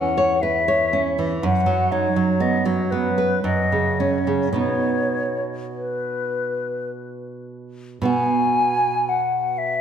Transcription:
Already playing: nylon-string guitar E2 C#4, flute F#5
0.18 nylon-string guitar C#5
0.42 nylon-string guitar B4, flute E5
0.68 nylon-string guitar C#5
0.93 nylon-string guitar C#4
1.19 nylon-string guitar E3
1.42 nylon-string guitar F#2, flute F#5
1.66 nylon-string guitar F#3
1.92 nylon-string guitar D#4, flute C#5
2.16 nylon-string guitar F#3
2.40 nylon-string guitar B3, flute D#5
2.65 nylon-string guitar F#3, flute C#5
2.91 nylon-string guitar B3, flute B4
3.18 nylon-string guitar B4
3.44 nylon-string guitar F#2, flute D#5
3.72 nylon-string guitar C#3
4.00 nylon-string guitar C#4, flute C#5
4.27 nylon-string guitar C#3
4.53 nylon-string guitar B2 B3 D#4
4.58 flute C#5
5.76 flute B4
8.02 nylon-string guitar B2 B3 F#4
8.06 flute G#5
9.09 flute F#5
9.58 flute E5

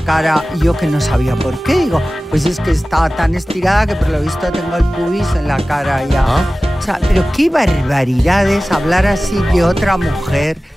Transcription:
Already playing: fingered electric bass F1, tenor saxophone G4
0.08 overdriven electric guitar C4 G4 A4 D#5, closed hi-hat
0.23 snare, closed hi-hat
0.35 overdriven electric guitar C4 G4 A4 D#5, snare
0.48 muted fingered electric bass stroke, closed hi-hat
0.61 fingered electric bass A1, muted overdriven electric guitar stroke, kick, open hi-hat
0.74 overdriven electric guitar C4 G4 A4 D#5, closed hi-hat
0.87 muted overdriven electric guitar stroke, closed hi-hat
1.01 fingered electric bass G#1, overdriven electric guitar C4 G4 A4 D#5, closed hi-hat
1.14 muted overdriven electric guitar stroke, kick, closed hi-hat
1.27 fingered electric bass A1, muted overdriven electric guitar stroke, closed hi-hat
1.40 fingered electric bass F1, muted overdriven electric guitar stroke, snare
1.53 muted overdriven electric guitar stroke, closed hi-hat
1.65 fingered electric bass E1, overdriven electric guitar C4 G4 A4 D#5, closed hi-hat
1.79 muted overdriven electric guitar stroke, closed hi-hat
1.91 fingered electric bass F1, overdriven electric guitar C4 G4 A4 D#5, closed hi-hat
2.06 snare, closed hi-hat
2.19 closed hi-hat
2.32 fingered electric bass A1, muted overdriven electric guitar stroke, snare, closed hi-hat
2.44 muted overdriven electric guitar stroke, snare
2.58 fingered electric bass A1, overdriven electric guitar C4 G4 A4 D#5, closed hi-hat
2.70 muted overdriven electric guitar stroke, kick, open hi-hat
2.84 muted overdriven electric guitar stroke, closed hi-hat
2.97 muted overdriven electric guitar stroke, kick, closed hi-hat
3.10 overdriven electric guitar C4 G4 A4 D#5, muted fingered electric bass stroke, closed hi-hat
3.23 fingered electric bass G#1, muted overdriven electric guitar stroke, kick, closed hi-hat
3.36 muted overdriven electric guitar stroke, closed hi-hat
3.48 muted overdriven electric guitar stroke, snare
3.62 fingered electric bass A1, muted overdriven electric guitar stroke, closed hi-hat
3.75 fingered electric bass D#1, kick, closed hi-hat
3.88 fingered electric bass E1, overdriven electric guitar C4 G4 A4 D#5, closed hi-hat
4.01 fingered electric bass F1, tenor saxophone F4, kick, closed hi-hat
4.15 closed hi-hat
4.27 overdriven electric guitar C4 G4 A4 D#5, closed hi-hat
4.41 snare, closed hi-hat
4.53 overdriven electric guitar C4 G4 A4 D#5, snare
4.66 muted fingered electric bass stroke, closed hi-hat
4.79 fingered electric bass A1, muted overdriven electric guitar stroke, kick, open hi-hat
4.93 overdriven electric guitar C4 G4 A4 D#5, closed hi-hat
5.06 muted overdriven electric guitar stroke, closed hi-hat
5.19 fingered electric bass G#1, overdriven electric guitar C4 G4 A4 D#5, closed hi-hat
5.32 muted overdriven electric guitar stroke, kick, closed hi-hat
5.45 fingered electric bass A1, muted overdriven electric guitar stroke, closed hi-hat
5.58 fingered electric bass F1, muted overdriven electric guitar stroke, snare
5.71 muted overdriven electric guitar stroke, closed hi-hat
5.84 fingered electric bass E1, overdriven electric guitar C4 G4 A4 D#5, closed hi-hat
5.98 muted overdriven electric guitar stroke, closed hi-hat
6.10 fingered electric bass F1, overdriven electric guitar C4 G4 A4 D#5, tenor saxophone F4, kick, snare, crash
6.36 fingered electric bass F1, overdriven electric guitar C4 G4 A4 D#5, tenor saxophone F4, kick, snare
6.62 fingered electric bass F1, overdriven electric guitar C4 G4 A4 D#5, tenor saxophone F4, kick, snare
7.02 fingered electric bass F1, overdriven electric guitar C4 G4 A4 D#5, tenor saxophone F4, kick, snare
7.14 fingered electric bass F1, overdriven electric guitar C4 G4 A4 D#5, tenor saxophone F4, kick, snare
7.67 fingered electric bass F1, overdriven electric guitar C4 G4 A4 D#5, tenor saxophone F4, kick, snare, crash
8.19 fingered electric bass F1, tenor saxophone G4, kick, crash, tambourine
8.33 closed hi-hat
8.45 overdriven electric guitar C4 G4 A4 D#5, closed hi-hat
8.59 snare, closed hi-hat
8.71 overdriven electric guitar C4 G4 A4 D#5, snare, tambourine
8.85 muted fingered electric bass stroke, closed hi-hat
8.97 fingered electric bass A1, muted overdriven electric guitar stroke, kick, open hi-hat, tambourine
9.11 overdriven electric guitar C4 G4 A4 D#5, closed hi-hat
9.23 muted overdriven electric guitar stroke, closed hi-hat, tambourine
9.37 fingered electric bass G#1, overdriven electric guitar C4 G4 A4 D#5, closed hi-hat
9.50 muted overdriven electric guitar stroke, kick, closed hi-hat, tambourine
9.63 fingered electric bass A1, muted overdriven electric guitar stroke, closed hi-hat
9.76 fingered electric bass F1, muted overdriven electric guitar stroke, snare, tambourine
9.89 muted overdriven electric guitar stroke, closed hi-hat
10.01 fingered electric bass E1, overdriven electric guitar C4 G4 A4 D#5, closed hi-hat, tambourine
10.15 muted overdriven electric guitar stroke, closed hi-hat
10.28 fingered electric bass F1, overdriven electric guitar C4 G4 A4 D#5, closed hi-hat, tambourine

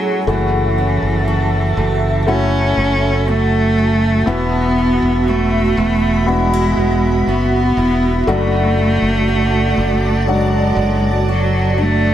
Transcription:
Already playing: cello F#3, grand piano G#3 C#4 F#4, steel-string acoustic guitar C#4 E4 G#4, ambient pad G#4 C#5 F#5
0.27 fingered electric bass F#1, steel-string acoustic guitar F#2 F#4, cello E3, grand piano A3 E4 F#4, ambient pad F#4 E5 A5
0.78 steel-string acoustic guitar C#4
1.02 fingered electric bass F#1
1.28 steel-string acoustic guitar F#4
1.77 fingered electric bass F#1, steel-string acoustic guitar A3
2.27 grand piano A3 E4 F#4, steel-string acoustic guitar C#4, cello C#4
2.77 fingered electric bass F#1, steel-string acoustic guitar A3
3.28 cello A3, steel-string acoustic guitar F#4
3.78 steel-string acoustic guitar C#4
4.26 fingered electric bass E1, grand piano E3 B3 E4 F#4, steel-string acoustic guitar E3 F#4, cello B3, ambient pad B5
4.78 steel-string acoustic guitar E4
5.02 fingered electric bass E1
5.28 cello A3, steel-string acoustic guitar F#4
5.77 fingered electric bass E1, steel-string acoustic guitar B3
6.26 cello G#3, grand piano B3 E4 F#4, steel-string acoustic guitar D4
6.53 steel-string acoustic guitar E4
6.77 fingered electric bass E1, steel-string acoustic guitar B3
7.27 fingered electric bass F#1, cello B3, steel-string acoustic guitar F#4
7.77 fingered electric bass E1, steel-string acoustic guitar E4
8.27 fingered electric bass F#1, steel-string acoustic guitar F#3 F#4, grand piano A3 D4 F#4, cello A3, ambient pad D5 A5
8.78 steel-string acoustic guitar D4
9.02 fingered electric bass F#1
9.28 steel-string acoustic guitar F#4
9.77 fingered electric bass F#1
10.27 grand piano F#3 D4 F#4, cello G#3, steel-string acoustic guitar D4
10.76 fingered electric bass F#1
11.28 cello F#3, steel-string acoustic guitar F#4
11.78 cello A3, steel-string acoustic guitar D4

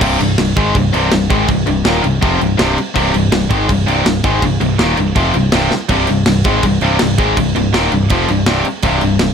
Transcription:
0.00 picked electric bass C1, distorted electric guitar C2 G2 C3, kick, crash
0.19 picked electric bass C1, distorted electric guitar C2 G2, crash
0.38 picked electric bass C1, distorted electric guitar C2 G2, snare, crash
0.57 picked electric bass G#1, distorted electric guitar G#2 D#3 G#3, kick, crash
0.75 picked electric bass C1, distorted electric guitar C2 G2, kick, crash
0.93 picked electric bass C1, distorted electric guitar C2 G2 C3, crash
1.11 picked electric bass C1, distorted electric guitar C2 G2, snare, crash
1.30 picked electric bass G#1, distorted electric guitar G#2 D#3 G#3, kick, crash
1.48 picked electric bass C1, distorted electric guitar C2 G2, kick, crash
1.66 picked electric bass C1, distorted electric guitar C2 G2, crash
1.84 picked electric bass D#1, distorted electric guitar D#2 A#2 D#3, snare, crash
2.03 picked electric bass C1, distorted electric guitar C2 G2, crash
2.21 picked electric bass F1, distorted electric guitar F2 C3 F3, kick, crash
2.40 picked electric bass C1, distorted electric guitar C2 G2, crash
2.57 picked electric bass C1, distorted electric guitar C2 G2 C3, snare, crash
2.77 muted distorted electric guitar stroke, muted picked electric bass stroke, crash
2.94 picked electric bass C1, distorted electric guitar C2 G2 C3, kick, crash
3.13 picked electric bass C1, distorted electric guitar C2 G2, crash
3.32 picked electric bass C1, distorted electric guitar C2 G2, snare, crash
3.50 picked electric bass G#1, distorted electric guitar G#2 D#3 G#3, kick, crash
3.69 picked electric bass C1, distorted electric guitar C2 G2, kick, crash
3.87 picked electric bass C1, distorted electric guitar C2 G2 C3, crash
4.05 picked electric bass C1, distorted electric guitar C2 G2, snare, crash
4.24 picked electric bass G#1, distorted electric guitar G#2 D#3 G#3, kick, crash
4.42 picked electric bass C1, distorted electric guitar C2 G2, kick, crash
4.60 picked electric bass C1, distorted electric guitar C2 G2, crash
4.79 picked electric bass D#1, distorted electric guitar D#2 A#2 D#3, snare, crash
4.97 picked electric bass C1, distorted electric guitar C2 G2, crash
5.16 picked electric bass F1, distorted electric guitar F2 C3 F3, kick, crash
5.34 picked electric bass C1, distorted electric guitar C2 G2, crash
5.52 picked electric bass C1, distorted electric guitar C2 G2 C3, snare, crash
5.71 muted picked electric bass stroke, muted distorted electric guitar stroke, snare
5.89 picked electric bass C1, distorted electric guitar C2 G2 C3, kick, crash
6.07 picked electric bass C1, distorted electric guitar C2 G2, crash
6.26 picked electric bass C1, distorted electric guitar C2 G2, snare, crash
6.44 picked electric bass G#1, distorted electric guitar G#2 D#3 G#3, kick, crash
6.63 picked electric bass C1, distorted electric guitar C2 G2, kick, crash
6.81 picked electric bass C1, distorted electric guitar C2 G2 C3, crash
6.99 picked electric bass C1, distorted electric guitar C2 G2, snare, crash
7.18 picked electric bass G#1, distorted electric guitar G#2 D#3 G#3, kick, crash
7.37 picked electric bass C1, distorted electric guitar C2 G2, kick, crash
7.55 picked electric bass C1, distorted electric guitar C2 G2, crash
7.73 picked electric bass D#1, distorted electric guitar D#2 A#2 D#3, snare, crash
7.92 picked electric bass C1, distorted electric guitar C2 G2, crash
8.09 picked electric bass F1, distorted electric guitar F2 C3 F3, kick, crash
8.28 picked electric bass C1, distorted electric guitar C2 G2, crash
8.46 picked electric bass C1, distorted electric guitar C2 G2 C3, snare, crash
8.65 muted picked electric bass stroke, muted distorted electric guitar stroke, crash
8.82 picked electric bass C1, distorted electric guitar C2 G2 C3, kick, crash
9.01 picked electric bass C1, distorted electric guitar C2 G2, crash
9.19 picked electric bass C1, distorted electric guitar C2 G2, snare, crash

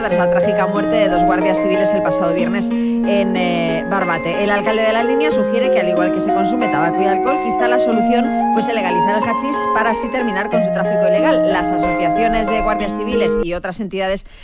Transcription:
Already playing: clean electric guitar A#3 C#4 G#4 C5
0.10 clean electric guitar F3, soft synth lead C5
0.43 clean electric guitar G#4, soft synth lead D#5
0.76 clean electric guitar D#4
1.08 clean electric guitar G#4, soft synth lead F5
1.41 clean electric guitar A#4, soft synth lead D#5
1.57 clean electric guitar C5
1.74 clean electric guitar G#4
2.07 soft synth lead C#5
2.39 clean electric guitar A#3
2.71 clean electric guitar A#3
3.04 clean electric guitar G#4
3.36 clean electric guitar C#4
3.69 clean electric guitar G#4
4.01 clean electric guitar C5
4.34 clean electric guitar G#4
4.66 clean electric guitar C5
4.99 clean electric guitar G#4, soft synth lead A#4
5.31 clean electric guitar G#3, soft synth lead C5
5.64 clean electric guitar F#4
5.80 soft synth lead D#5
5.97 clean electric guitar D#4
6.28 clean electric guitar F#4, soft synth lead F5
6.60 clean electric guitar C5, soft synth lead F#5
6.94 clean electric guitar F#4
7.27 clean electric guitar C5
7.60 clean electric guitar F#4, soft synth lead D#5
7.92 clean electric guitar A#3, soft synth lead F5
8.24 clean electric guitar G#4
8.40 soft synth lead G#5
8.57 clean electric guitar C#4
8.89 clean electric guitar G#4, soft synth lead A#5
9.22 clean electric guitar C5, soft synth lead C6
9.54 clean electric guitar G#4
9.87 clean electric guitar A#4
10.03 clean electric guitar C5
10.19 clean electric guitar G#4
10.52 clean electric guitar F3, soft synth lead D#5
10.85 clean electric guitar G#4
11.18 clean electric guitar D#4
11.50 clean electric guitar G#4, soft synth lead F5
11.83 clean electric guitar C5
12.15 clean electric guitar G#4
12.32 soft synth lead F5
12.47 clean electric guitar C5
12.80 clean electric guitar G#3
13.12 clean electric guitar G#3, soft synth lead A#4

